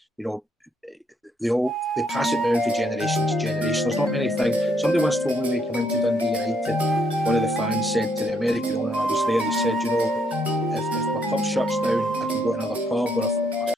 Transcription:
1.64 G#5
2.09 A#3 A#5, maracas
2.24 A#3 D5, maracas
2.40 D5
2.54 D5 F5, maracas
2.69 C5 D5, maracas
2.85 A#4
3.00 D#3 G5, maracas
3.15 D#3 D#4 G4, maracas
3.31 F4 F5
3.46 G4 D#5, maracas
3.61 A#3 F4, maracas
3.77 C5
3.92 G#3 D5, maracas
4.06 G#3 C5
4.22 C5 D#5
4.37 C5 D5, maracas
4.53 A#4 C5, maracas
4.68 G#4
4.83 C4 C5, maracas
4.98 C4 C5 D#5, maracas
5.13 D5
5.29 D#5, maracas
5.44 G4 D5, maracas
5.59 G#5
5.74 A#3, maracas
5.89 A#3 D5, maracas
6.05 D5
6.20 D5 F5, maracas
6.34 C5 D5, maracas
6.50 A#4
6.65 D#3 G5, maracas
6.80 D#3 D#4 G4, maracas
6.96 F4
7.10 G4 G5, maracas
7.26 A#3 F4, maracas
7.41 C5
7.56 G#3 G#5, maracas
7.71 G#3 C5, maracas
7.87 C5
8.02 C5, maracas
8.18 A#4 C5, maracas
8.34 G#4
8.48 C4, maracas
8.63 C4 C5 D#5, maracas
8.79 D5
8.93 D#5 C6, maracas
9.09 G4 D5, maracas
9.25 G#5
9.39 A#3 A#5, maracas
9.54 A#3 D5, maracas
9.71 D5
9.85 D5 A#5, maracas
9.99 C5 D5, maracas
10.16 A#4
10.31 D#3 G5, maracas
10.46 D#3 D#4 G4, maracas
10.62 F4
10.76 G4 A#5, maracas
10.92 A#3 F4, maracas
11.07 C5
11.22 G#3 G#5, maracas
11.37 G#3 C5, maracas
11.53 C5 A#5
11.68 C5 C6, maracas
11.83 A#4 C5, maracas
11.99 G#4
12.14 C4, maracas
12.30 C4 C5 D#5, maracas
12.45 D5
12.60 D#5, maracas
12.75 G4 D5, maracas
12.91 G#5
13.06 A#3, maracas
13.21 A#3 D5, maracas
13.37 D5
13.52 D5 F5, maracas
13.67 C5 D5, maracas

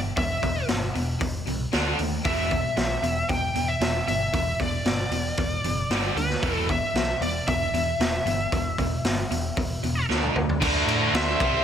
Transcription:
Already playing: E2 B2
0.16 E1 E2 B2 E5, kick, open hi-hat
0.42 E1 E2 B2, kick, open hi-hat
0.68 G1 E2 B2, snare, open hi-hat
0.94 E1 E2 B2, open hi-hat
1.19 E1 E2 B2, kick, open hi-hat
1.46 C2 E2 B2, open hi-hat
1.72 D2 D3 A3 D4, snare, open hi-hat
1.98 D#2 D3 A3, open hi-hat
2.24 E1 E2 B2 E3 E5, kick, open hi-hat
2.50 E2 B2, kick, open hi-hat
2.76 B1 E2 B2, snare, open hi-hat
3.03 E1 E2 B2, open hi-hat
3.29 E1 E2 B2 G5, kick, open hi-hat
3.54 E2 B2, open hi-hat
3.68 E5
3.80 E1 E2 B2, snare, open hi-hat
4.07 G1 E2 B2 E5, open hi-hat
4.33 E1 E2 B2 E5, kick, open hi-hat
4.60 E1 E2 B2 D5, kick, open hi-hat
4.85 G1 E2 B2, snare, open hi-hat
5.11 E1 E2 B2, open hi-hat
5.37 E1 E2 B2, kick, open hi-hat
5.64 F#1 E2 B2, open hi-hat
5.90 G1 G2 D3 G3, snare, open hi-hat
6.15 D2 G2 D3 B4, open hi-hat
6.30 snare
6.43 E1 E2 B2 E3, kick, open hi-hat
6.68 E2 B2 E5, kick, open hi-hat
6.94 B1 E2 B2, snare, open hi-hat
7.21 E1 E2 B2 D5, open hi-hat
7.47 E1 E2 B2 E5, kick, open hi-hat
7.72 E2 B2, open hi-hat
7.99 E1 E2 B2, snare, open hi-hat
8.25 G1 E2 B2, open hi-hat
8.52 E1 E2 B2, kick, open hi-hat
8.78 E1 E2 B2, kick, open hi-hat
9.05 G1 E2 B2, snare, open hi-hat
9.31 E1 E2 B2, open hi-hat
9.56 E1 E2 B2, kick, open hi-hat
9.83 E1 E2 B2, open hi-hat
10.09 D2 D3 A3 D4, snare
10.23 high tom
10.35 D2 D3 A3, mid tom
10.49 floor tom
10.60 D2 D3 A3 D4, kick, crash
10.87 A2, ride
11.13 D2 D3 A3 D4 C5 E5, snare, ride
11.38 C2 C3 G3 C4, kick, ride

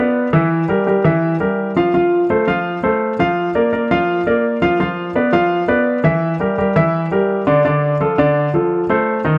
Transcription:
Already playing: B3 B4 D5
0.33 E3 E4 E5
0.68 G3 G4 A#4
0.87 G3 G4 A#4
1.04 E3 E4 E5
1.40 G3 G4 A#4
1.76 F3 F4 F5
1.94 F3 F4 F5
2.30 A3 A4 C5
2.47 F3 F4 F5
2.83 A3 A4 C5
3.19 F3 F4 F5
3.55 A#3 A#4 D5
3.73 A#3 A#4 D5
3.91 F3 F4 F5
4.26 A#3 A#4 D5
4.62 F3 F4 F5
4.80 F3 F4 F5
5.15 B3 B4 D5
5.32 F3 F4 F5
5.68 B3 B4 D5
6.04 E3 E4 E5
6.40 G3 G4 A#4
6.58 G3 G4 A#4
6.76 E3 E4 E5
7.11 G3 G4 A#4
7.47 D3 D4 D5
7.65 D3 D4 D5
8.00 F3 F4 A4
8.18 D3 D4 D5
8.54 F3 F4 A4
8.89 A3 A4 C5
9.25 D#3 D#4 D#5

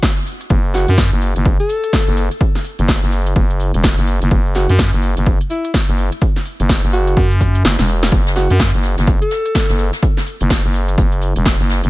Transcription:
0.02 kick, snare, cabasa
0.17 closed hi-hat, cabasa
0.27 open hi-hat, cabasa
0.40 closed hi-hat, cabasa
0.50 F#1, kick, cabasa
0.64 cabasa
0.74 F#4, snare, open hi-hat, cabasa
0.88 F#2, closed hi-hat, cabasa
0.98 kick, snare, cabasa
1.12 F#1, closed hi-hat, cabasa
1.22 open hi-hat, cabasa
1.36 F#1, closed hi-hat, cabasa
1.45 kick, cabasa
1.60 A4, closed hi-hat, cabasa
1.69 open hi-hat, cabasa
1.84 closed hi-hat, cabasa
1.93 kick, snare, cabasa
2.07 F#1, closed hi-hat, cabasa
2.17 open hi-hat, cabasa
2.31 closed hi-hat, cabasa
2.41 kick, cabasa
2.55 snare, cabasa
2.65 open hi-hat, cabasa
2.79 F#1, closed hi-hat, cabasa
2.88 kick, snare, cabasa
3.02 F#1, closed hi-hat, cabasa
3.12 open hi-hat, cabasa
3.26 closed hi-hat, cabasa
3.36 F#1, kick, cabasa
3.50 closed hi-hat, cabasa
3.60 open hi-hat, cabasa
3.74 E1, closed hi-hat, cabasa
3.83 kick, snare, cabasa
3.98 F#1, closed hi-hat, cabasa
4.07 open hi-hat, cabasa
4.22 F#1, closed hi-hat, cabasa
4.31 F#1, kick, cabasa
4.46 cabasa
4.55 F#4, snare, open hi-hat, cabasa
4.69 F#2, closed hi-hat, cabasa
4.79 kick, snare, cabasa
4.93 F#1, closed hi-hat, cabasa
5.02 open hi-hat, cabasa
5.17 F#1, closed hi-hat, cabasa
5.26 kick, cabasa
5.41 closed hi-hat, cabasa
5.50 E4, open hi-hat, cabasa
5.65 closed hi-hat, cabasa
5.74 kick, snare, cabasa
5.88 F#1, closed hi-hat, cabasa
5.98 open hi-hat, cabasa
6.12 closed hi-hat, cabasa
6.22 kick, cabasa
6.36 snare, closed hi-hat, cabasa
6.45 open hi-hat, cabasa
6.60 F#1, closed hi-hat, cabasa
6.69 kick, snare, cabasa
6.84 F#1, closed hi-hat, cabasa
6.93 F#4, open hi-hat, cabasa
7.08 closed hi-hat, cabasa
7.17 F#2, kick, cabasa
7.31 closed hi-hat, cabasa
7.41 kick, open hi-hat, cabasa
7.55 closed hi-hat, cabasa
7.65 F#1, snare, cabasa
7.79 E1, snare, closed hi-hat, cabasa
7.88 open hi-hat, cabasa
8.03 snare, closed hi-hat, cabasa
8.11 F#1, kick, closed hi-hat, cabasa
8.26 snare, cabasa
8.36 F#4, snare, closed hi-hat, open hi-hat, cabasa
8.50 F#2, closed hi-hat, cabasa
8.59 kick, snare, closed hi-hat, cabasa
8.74 F#1, closed hi-hat, cabasa
8.83 snare, closed hi-hat, open hi-hat, cabasa
8.98 F#1, snare, closed hi-hat, cabasa
9.07 kick, closed hi-hat, cabasa
9.21 A4, closed hi-hat, cabasa
9.31 snare, closed hi-hat, open hi-hat, cabasa
9.46 closed hi-hat, cabasa
9.55 kick, snare, closed hi-hat, cabasa
9.69 F#1, snare, closed hi-hat, cabasa
9.78 closed hi-hat, open hi-hat, cabasa
9.93 snare, closed hi-hat, cabasa
10.03 kick, closed hi-hat, cabasa
10.17 snare, cabasa
10.27 closed hi-hat, open hi-hat, cabasa
10.40 F#1, closed hi-hat, cabasa
10.50 kick, snare, closed hi-hat, cabasa
10.65 F#1, closed hi-hat, cabasa
10.73 closed hi-hat, open hi-hat, cabasa
10.88 closed hi-hat, cabasa
10.98 F#1, kick, closed hi-hat, cabasa
11.12 closed hi-hat, cabasa
11.22 closed hi-hat, open hi-hat, cabasa
11.36 E1, closed hi-hat, cabasa
11.45 kick, snare, closed hi-hat, cabasa
11.60 F#1, closed hi-hat, cabasa
11.69 snare, closed hi-hat, open hi-hat, cabasa
11.84 F#1, closed hi-hat, cabasa

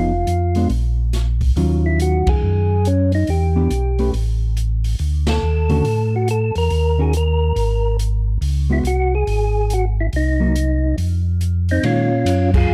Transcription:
Already playing: F1 F3 B3 D#4 F4 G#4
0.27 F2, closed hi-hat
0.55 G#3 B3 D4, open hi-hat
0.69 A#1, open hi-hat
1.13 snare, closed hi-hat
1.41 kick, open hi-hat
1.56 D#2 D#3 F#3 C#4 F4, open hi-hat
1.86 E4
2.00 F#4, closed hi-hat
2.27 D#2 G#4, kick, ride
2.43 F#2
2.85 C#4, closed hi-hat
3.12 D#4, open hi-hat
3.27 E2 G4, open hi-hat
3.56 E3 B3 D4 G4
3.71 B1, closed hi-hat
3.99 A3 C#4 G4 B4, open hi-hat
4.13 A1, open hi-hat
4.57 closed hi-hat
4.84 open hi-hat
4.99 D2, open hi-hat
5.27 A4, snare, ride
5.42 D#2
5.69 D3 A3 C#4 F#4 A4, open hi-hat
5.85 A2, open hi-hat
6.16 F#4
6.28 A4, closed hi-hat
6.55 E2 A#4, open hi-hat
6.70 D#2, open hi-hat
6.98 D#3 C#4 F#4 G#4 A#4
7.13 A#4, closed hi-hat
7.56 G#1, open hi-hat
7.99 closed hi-hat
8.41 C#2, open hi-hat
8.70 G#3 B3 E4 F#4
8.84 C2 F#4, closed hi-hat
9.15 G#4
9.27 G#1, open hi-hat
9.70 F#4, closed hi-hat
10.01 E4
10.13 C2 D#4, open hi-hat
10.40 F#3 A#3 D#4
10.56 closed hi-hat
10.98 F2, open hi-hat
11.41 closed hi-hat
11.69 C4 D#4, open hi-hat
11.83 A#2 D#3 G#3 C#4 F4, ride
12.25 F#2, hi-hat pedal, ride
12.54 F4 G#4, kick, crash
12.69 F2

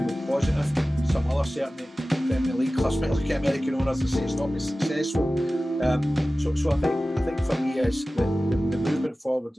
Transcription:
Already playing: F3 G3 C4 E4 G5
0.09 ride, shaker
0.31 shaker
0.42 D2, kick, ride, low conga, shaker
0.63 snare, ride, shaker
0.75 snare, hi-hat pedal, ride, shaker
0.98 high conga, shaker
1.09 kick, snare, ride, high conga, low conga, shaker
1.31 ride, shaker
1.44 ride, high conga, shaker
1.65 shaker
1.78 ride, shaker
1.97 snare, ride, high conga, shaker
2.10 C4, snare, hi-hat pedal, ride, shaker
2.31 kick, high conga, shaker
2.45 ride, low conga, shaker
2.66 snare, ride, shaker
2.77 G1 G3 A#3 E4 A4, kick, ride
3.12 D4, kick
3.32 ride
3.46 C4, snare, hi-hat pedal, ride
3.80 A#1, kick, snare
4.00 kick, ride
4.13 G3 A#3 D4 E4 A4, kick, ride
4.68 ride
4.77 D#4, hi-hat pedal, ride
4.82 E4, snare
5.13 D2 F3 C4 F4 G4 E5, kick
5.37 snare, ride
5.49 E4, ride
5.82 D2 D4
6.03 ride
6.16 snare, hi-hat pedal, ride
6.71 kick, ride
6.82 F3 C4 E4 G4, ride
7.17 kick
7.38 kick, ride
7.51 C4, snare, hi-hat pedal, ride
7.84 D4, kick
8.06 snare, ride
8.17 G1 G3 A#3 E4 A4, kick, ride
8.52 kick
8.72 ride
8.85 C4, snare, hi-hat pedal, ride

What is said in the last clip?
real positive. Some other certainly Premier League clubs might look at American owners and say it's not been successful. Um, so, so I think I think for me is that the, the movement forward